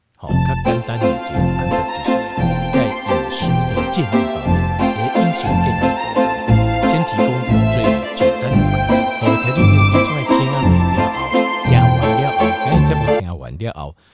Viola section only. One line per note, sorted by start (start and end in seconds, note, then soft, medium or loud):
0.65 0.73 A3 soft
0.65 0.73 C4 soft
1.02 1.10 A3 soft
1.02 1.10 C4 soft
1.71 1.79 A3 soft
1.71 1.79 C4 soft
2.07 2.15 A3 soft
2.07 2.15 C4 soft
2.74 2.82 A#3 soft
2.74 2.82 C4 soft
3.09 3.17 A#3 soft
3.09 3.17 C4 soft
3.77 3.85 A#3 soft
3.77 3.85 C4 soft
4.12 4.21 A#3 soft
4.12 4.20 C4 soft
4.80 4.88 A3 soft
4.80 4.88 C4 soft
5.16 5.24 A3 soft
5.16 5.24 C4 soft
5.81 5.89 A3 soft
5.81 5.89 C4 soft
6.17 6.25 A3 soft
6.17 6.25 C4 soft
6.82 6.90 A3 soft
6.82 6.91 C4 soft
7.17 7.25 A3 soft
7.17 7.25 C4 soft
7.85 7.93 A3 medium
7.85 7.93 C4 soft
8.21 8.29 A3 medium
8.21 8.29 C4 soft
8.89 8.97 A#3 medium
8.89 8.97 C4 soft
9.26 9.34 A#3 soft
9.26 9.34 C4 soft
9.94 10.02 A#3 soft
9.94 10.02 C4 soft
10.29 10.37 A#3 soft
10.29 10.37 C4 soft
10.98 11.06 A3 soft
10.98 11.06 C4 soft
11.33 11.41 A3 soft
11.33 11.41 C4 soft
12.02 12.10 A3 soft
12.02 12.11 E4 soft
12.39 12.47 A3 soft
12.39 12.47 E4 soft
13.08 13.16 A3 soft
13.08 13.16 F4 soft